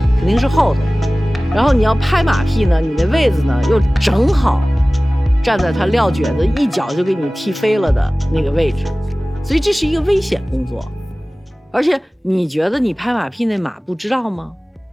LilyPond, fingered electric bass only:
\new Staff \with { instrumentName = "Fingered electric bass" } { \clef bass \time 4/4 \key fis \dorian \tempo 4 = 92 b,,8 gis,,4. e,,8 fis,,4. | r8 cis,4. cis,2 | r8 dis,4. r2 | fis,,2~ fis,,8 r8 gis,,8 b,,8~ |
b,,8 gis,,4. e,,8 fis,,4. | }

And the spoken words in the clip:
肯定是后头。然后你要拍马屁呢，你那位子呢又正好站在他撂蹶子一脚就给你踢飞了的那个位置，所以这是一个危险工作。而且你觉得你拍马屁那马不知道吗？